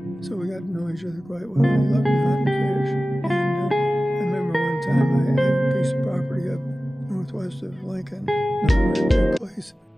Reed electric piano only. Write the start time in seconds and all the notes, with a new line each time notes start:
Already playing: D#3 F#3 C#4 F4
1.56 C#3
1.60 A#3
1.64 C4
1.69 G#3
4.88 C#3
4.92 A#3
4.96 C4
5.01 G#4
8.64 D#3
8.68 F#3
8.72 C#4
8.77 F4